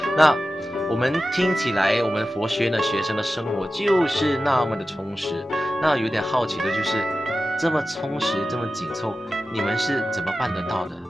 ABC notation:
X:1
M:4/4
L:1/16
Q:"Swing" 1/4=88
K:A
V:1 name="Pedal steel guitar"
d6 f2 e2 d4 z2 | c4 z2 e f e4 z4 | c6 e2 e2 f4 z2 | ^d6 e2 f4 d3 z |]
V:2 name="Ukulele"
[D=GBd]4 [DGBd]4 [DGBd]2 [DGd]4 [DGd]2 | [EGAc]4 [EGAc]2 [EGc]2 [EGAc]2 [EGc]4 [EGc]2 | [DFAc]4 [DFAc]2 [DFc]2 [DFAc]2 [DFc]4 [DFc]2 | [^DFBc]4 [FBc]4 [DFBc]2 [DFc]4 [DFc]2 |]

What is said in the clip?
那我们听起来，我们佛学院的学生的生活就是那么的充实。那有点好奇的就是，这么充实，这么紧凑，你们是怎么办得到的？